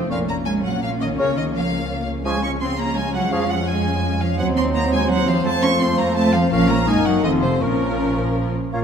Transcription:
Already playing: viola section F3 C4, violin section C4
0.10 double bass section A#1, bassoon A#2, cello section F3, french horn section A#3 C#4, viola section A#3 C#4, violin section F4 C#5 F5, clarinet A#4, flute C#6
0.28 cello section A#3, violin section A#5
0.45 cello section G#3, violin section G#5
0.64 cello section F#3, violin section F#5
0.82 cello section F3, violin section F5
1.00 cello section D#3, violin section D#5
1.18 double bass section C#2, cello section C#3, bassoon C#3, clarinet A#4, violin section C#5, flute C#6
1.36 cello section D#3, violin section D#5
1.54 cello section F3, violin section F5
2.25 bassoon F3, french horn section F3 C#4, cello section G#3, viola section G#3 C#4, violin section F4 C#5 G#5, clarinet G#4, flute C#6
2.43 cello section C#4, violin section C#6
2.61 cello section C4, violin section C6
2.78 cello section A#3, violin section A#5
2.95 cello section G#3, violin section G#5
3.13 cello section F#3, violin section F#5
3.31 double bass section F2, cello section F3, bassoon F3, clarinet G#4, violin section F5, flute C#6
3.50 cello section F#3, violin section F#5
3.67 cello section G#3, violin section G#5
4.21 cello section F3, violin section F5
4.38 double bass section D#2, bassoon F#3, cello section F#3, french horn section F#3 C4, viola section C4 D#4, violin section F#4 C5 F#5, clarinet C5, flute C6
4.56 cello section C4, violin section C6
4.74 cello section A#3, violin section A#5
4.91 cello section G#3, violin section G#5
5.10 cello section F#3, violin section F#5
5.27 cello section F3, violin section F5
5.45 double bass section F2, bassoon F3, french horn section F3, cello section A3, viola section A3 C4, violin section F4 A5
5.63 cello section C#4, violin section C#6
5.80 cello section C4, violin section C6
5.98 cello section A#3, violin section A#5
6.15 cello section A3, violin section A5
6.34 cello section F3, violin section F5
6.51 double bass section A#1, cello section F3, french horn section F3 C#4, bassoon F3, viola section A#3 C#4, violin section F4 A#4 F5, clarinet A#4, flute C#6
6.70 cello section A#3, violin section A#5
6.87 double bass section F#1, bassoon D#3, cello section G#3, french horn section A#3 D#4, viola section A#3 D#4, violin section D#4 A#4 G#5, clarinet A#4, flute D#6
7.06 cello section F#3, violin section F#5, flute C#6
7.24 double bass section F1, cello section D#3, viola section F3 C4, bassoon F3, french horn section A3 C4, violin section F4 A4 D#5, clarinet A4, flute C6
7.42 cello section C3, violin section C5
7.61 double bass section A#1, cello section A#2, bassoon F3, viola section F3 C#4, french horn section A#3 C#4, violin section F4 A#4, clarinet A#4, flute C#6
8.73 double bass section A#1, cello section A#2, bassoon A#3, french horn section A#3 C#4, viola section C#4, clarinet F4, oboe C#5, violin section F5 A#5, flute F5

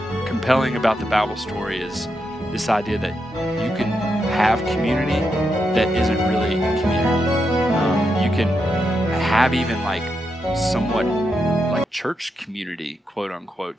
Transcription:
Already playing: viola section C#4, violin section C#5 A5
0.00 clarinet G#4
0.10 double bass section F#1, cello section F#2, viola section A3, clarinet A4, violin section F#5 C#6
0.21 clarinet B4
0.32 viola section C#4, clarinet A4, violin section C#5 A5
0.54 double bass section D2, cello section D2, viola section A3, clarinet G#4, violin section F#5 A5
0.76 viola section B3, clarinet F#4, violin section A5 B5
0.98 cello section D2, double bass section D2, viola section A3, clarinet E4, violin section F#5 A5
1.22 viola section B3, clarinet F#4, violin section A5 B5
1.45 double bass section E1, cello section E2, viola section G#3, clarinet A4, violin section E5 G#5
1.70 viola section B3, violin section G#5 B5
1.93 double bass section E1, cello section E2, viola section G#3, clarinet G#4, violin section E5 G#5
2.16 viola section B3, violin section G#5 B5
2.40 double bass section E1, cello section E2, viola section G#3, violin section E5 G#5
2.64 viola section B3, violin section G#5 B5
2.86 double bass section E1, cello section E2, viola section G#3, violin section E5 G#5
3.10 viola section B3, violin section G#5 B5
3.34 double bass section A1, bassoon E3, cello section E3, viola section C#4 E5, violin section E5 A5
3.56 double bass section A1, viola section C#4 E5, violin section A5
3.68 cello section F#3, bassoon F#3, violin section F#5
3.79 double bass section A1, cello section G#3, bassoon G#3, viola section C#4 E5, violin section G#5 A5
3.89 cello section A3, bassoon A3, violin section A5
4.00 double bass section A1, cello section G#3, bassoon G#3, viola section C#4 E5, violin section G#5 A5
4.22 double bass section D2, cello section F#3, bassoon F#3, viola section F#4 B4, french horn section F#4, violin section F#5
4.44 double bass section D2, viola section F#4 B4, violin section F#5
4.54 cello section E3, bassoon E3, violin section E5
4.65 double bass section D2, cello section F#3, bassoon F#3, viola section F#4 B4, violin section F#5
4.75 cello section E3, bassoon E3, violin section E5
4.87 double bass section D2, bassoon D3, cello section D3, viola section F#4 B4, violin section D5 F#5
5.09 double bass section D#2, bassoon F#3, cello section F#3, french horn section D#4, viola section A4 C5, violin section F#5
5.20 cello section E3, bassoon E3, violin section E5
5.30 double bass section D#2, cello section D#3, bassoon D#3, viola section A4 C5, violin section D#5 F#5
5.52 double bass section D#2, cello section F#3, bassoon F#3, french horn section F#4, viola section A4 C5, violin section F#5
5.74 double bass section D#2, viola section A4 C5, violin section F#5
5.95 double bass section D#2, french horn section D#4, viola section A4 C5, violin section F#5
6.18 double bass section D#2, viola section A4 C5, violin section F#5
6.40 double bass section D#2, french horn section F#4, viola section A4 C5, violin section F#5
6.61 double bass section D#2, cello section A3, bassoon A3, viola section A4 C5, violin section F#5 A5
6.83 double bass section E2, timpani E2, cello section G#3, bassoon G#3, french horn section E4, viola section B4, violin section E5 G#5
7.04 cello section B3, bassoon B3, violin section B5
7.26 bassoon C#4, cello section C#4, violin section C#6
7.48 cello section B3, bassoon B3, violin section B5
7.70 double bass section F#2, bassoon A3, cello section A3, french horn section C#4, viola section F#4 A4, violin section C#5 A5
7.92 bassoon G#3, cello section G#3, violin section G#5
8.14 bassoon F#3, cello section F#3, french horn section A3, viola section F#4 A4, violin section C#5 F#5
8.36 cello section D3, bassoon D3, violin section D5
8.59 double bass section E2, timpani E2, bassoon F#3, cello section F#3, french horn section B3, viola section G#4 B4, violin section E5 F#5
9.05 bassoon E3, cello section E3, viola section G#4 B4, violin section E5
9.40 violin section F#5
9.51 violin section G#5
9.63 violin section A5
9.73 violin section G#5
9.97 violin section F#5
10.32 violin section E5
10.43 double bass section A1, cello section F#3, bassoon F#3, french horn section C#4, violin section F#5
10.78 cello section G#3, bassoon G#3, violin section G#5
10.88 bassoon A3, cello section A3, viola section E4 C#5, french horn section F#4, violin section E5 A5
10.99 cello section B3, bassoon B3, violin section B5
11.10 bassoon A3, cello section A3, violin section A5
11.32 timpani E2, double bass section E2, bassoon G#3, cello section G#3, french horn section E4, violin section G#5
11.75 bassoon C#4, cello section C#4, viola section E4 B4, french horn section F#4, violin section E5 C#6

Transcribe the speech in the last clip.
compelling about the Babel story is this idea that you can have community that isn't really community. Um, Mm. you can have even like somewhat like church community, quote unquote.